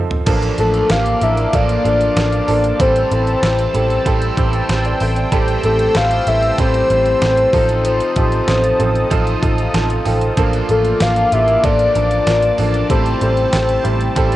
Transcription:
Already playing: F3 C4 D#4 A4
0.11 floor tom
0.26 A1 F3 A#3 D4 A4 F5 A5 D6, kick, closed hi-hat, crash
0.43 closed hi-hat
0.58 A1 F3 A#3 D4 A4, closed hi-hat
0.74 closed hi-hat
0.90 A1 F3 A#3 D4 G4 F5, snare, closed hi-hat
1.06 closed hi-hat
1.21 A1 F3 A#3 D4 A#4 E5, closed hi-hat
1.37 closed hi-hat
1.47 E5
1.52 A1 F3 A#3 D4 A4 D5, kick, closed hi-hat
1.57 A#3
1.69 closed hi-hat
1.84 A1 F3 A#3 D4 A4, closed hi-hat
2.01 closed hi-hat
2.16 A1 F3 A#3 D4 A4, snare, closed hi-hat
2.32 closed hi-hat
2.47 A1 F3 A#3 D4 A4, open hi-hat
2.64 closed hi-hat
2.79 A1 C3 E3 G3 C4 E4 A4 C5 G5 E6, kick, closed hi-hat
2.96 closed hi-hat
3.11 A1 G3 C4 E4 A4, closed hi-hat
3.27 closed hi-hat
3.42 A1 C3 G3 C4 E4 C5, snare, closed hi-hat
3.59 closed hi-hat
3.74 A1 G3 C4 E4 A4, closed hi-hat
3.90 closed hi-hat
4.04 A1 C3 G3 C4 E4 A4, kick, closed hi-hat
4.09 C4
4.22 closed hi-hat
4.37 A1 G3 C4 E4 C5, kick, closed hi-hat
4.53 closed hi-hat
4.69 A1 G4 C5, snare, closed hi-hat
4.85 A4 D5, closed hi-hat
5.00 A1 A4 E5, open hi-hat
5.16 D5 G5, closed hi-hat
5.32 A1 A2 E3 G3 A3 C4 E4 G4 A4 E6, kick, closed hi-hat
5.48 closed hi-hat
5.64 A1 G3 C4 E4 G4 A4, closed hi-hat
5.79 closed hi-hat
5.94 A1 A2 E3 G3 A3 C4 E4 A4 F5, snare, closed hi-hat
6.11 closed hi-hat
6.27 A1 G3 C4 E4 A4 E5, closed hi-hat
6.43 closed hi-hat
6.58 A1 A2 E3 G3 A3 C4 E4 A4 C5, kick, closed hi-hat
6.74 closed hi-hat
6.90 A1 G3 C4 E4 C5, closed hi-hat
7.06 closed hi-hat
7.22 A1 G3 C4 E4 A4, snare, closed hi-hat
7.37 closed hi-hat
7.53 A1 C3 F3 C4 D#4 F4 A4 A5 D#6, kick, open hi-hat
7.69 closed hi-hat
7.84 F2 C3 C5, closed hi-hat
7.88 F3
8.00 closed hi-hat
8.16 A1 F3 C4 D#4 G4, kick, closed hi-hat
8.32 closed hi-hat
8.48 A1 F3 C4 D#4 A4, snare, closed hi-hat
8.64 closed hi-hat
8.79 A1 F3 C4 D#4 A4, closed hi-hat
8.95 closed hi-hat
9.10 A1 F2 C3 F3 C4 D#4 A4, kick, closed hi-hat
9.27 closed hi-hat
9.42 A1 F3 C4 D#4 A4, kick, closed hi-hat
9.58 closed hi-hat
9.74 A1 F3 C4 D#4 A4 A5, snare, closed hi-hat
9.90 closed hi-hat
10.05 A1 F3 C4 D#4 A4 G5, open hi-hat
10.21 closed hi-hat
10.37 A1 F3 A#3 D4 A4 A5 D6, kick, closed hi-hat
10.53 closed hi-hat
10.69 A1 F3 A#3 D4 A4, closed hi-hat
10.85 closed hi-hat
11.00 A1 F3 A#3 D4 A4 F5, snare, closed hi-hat, tambourine
11.16 closed hi-hat
11.32 A1 F3 A#3 D4 G4 E5, closed hi-hat
11.48 closed hi-hat
11.63 A1 F3 A#3 D4 A4 D5, kick, closed hi-hat
11.79 closed hi-hat
11.95 A1 F3 A#3 D4 A4, closed hi-hat
12.11 closed hi-hat
12.26 A1 F3 A#3 D4 A#4, snare, closed hi-hat, tambourine
12.43 closed hi-hat
12.58 A1 F3 A#3 D4 A4, open hi-hat
12.74 closed hi-hat
12.89 A1 C3 G3 A3 C4 E4 G4 A4 C5 G5 E6, kick, closed hi-hat
12.93 C4
13.06 closed hi-hat
13.21 A1 G3 C4 E4 A4, closed hi-hat
13.37 closed hi-hat
13.52 A1 G3 C4 E4 A4, snare, closed hi-hat, tambourine
13.69 closed hi-hat
13.83 A1 G3 C4 E4 C5 E5, closed hi-hat
14.01 closed hi-hat
14.16 A1 C3 G3 C4 E4 A4 G5, kick, closed hi-hat
14.32 closed hi-hat

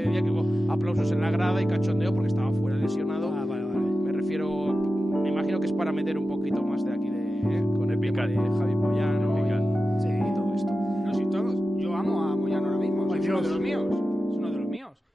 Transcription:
0.04 A2 G3 B3 D4 E4 F#4
0.97 A2 G3 B3 D4 E4 A4
1.43 A2 G3 B3 D4 E4 A4
2.81 G#3 C4 D#4 F4 G4
3.74 G3 B3 D4 E4 F#4
4.66 G3 B3 D4 E4 G4
5.12 G3 B3 D4 E4 A4
6.51 G#3 A#3 C4 D4 F4
7.43 A2 G3 B3 D4 E4 F#4
8.35 A2 G3 B3 D4 E4 F#4
8.81 A2 G3 B3 D4 E4 F#4 D5
9.29 E5
9.75 F#5
10.20 G3 G#3 C4 D#4 F4 G#5
10.67 F5
11.12 G3 B3 D4 E4 F#4
12.04 G3 B3 D4 E4 G4
12.51 G3 B3 D4 E4 F#4
12.98 D4 G4
13.45 F#4 B4
13.69 A4 D5
13.89 G#3 A#3 C4 D4 F4

